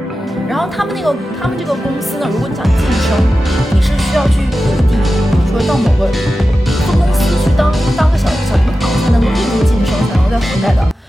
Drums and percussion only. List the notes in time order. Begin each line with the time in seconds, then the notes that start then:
0.10 cross-stick
0.37 high conga
0.78 high conga
0.91 cross-stick
1.44 low conga
1.85 high conga
2.25 cross-stick
2.38 low conga
2.52 high conga
2.65 kick, crash
2.92 open hi-hat, high conga
3.05 cross-stick
3.18 kick, snare
3.32 kick
3.45 open hi-hat
3.59 low conga
3.72 kick
3.99 open hi-hat, high conga
4.26 kick, snare
4.39 cross-stick
4.52 open hi-hat
4.65 high conga, low conga
4.79 kick
5.05 open hi-hat, high conga
5.19 cross-stick
5.33 kick, snare, high conga
5.60 open hi-hat
5.73 low conga
5.86 kick
6.13 open hi-hat, high conga
6.27 low conga
6.40 kick, snare
6.53 kick, cross-stick
6.66 open hi-hat, low conga
6.79 high conga
6.93 kick
7.20 open hi-hat, high conga
7.33 cross-stick
7.46 kick, snare
7.60 kick
7.73 open hi-hat
7.87 low conga
8.01 kick
8.27 open hi-hat, high conga
8.54 kick, snare
8.68 cross-stick
8.81 open hi-hat
8.94 high conga, low conga
9.08 kick
9.35 open hi-hat, high conga
9.47 cross-stick
9.61 kick, snare, high conga
9.88 open hi-hat
10.01 low conga
10.15 kick
10.41 open hi-hat, high conga
10.56 low conga
10.68 kick, snare
10.82 kick, cross-stick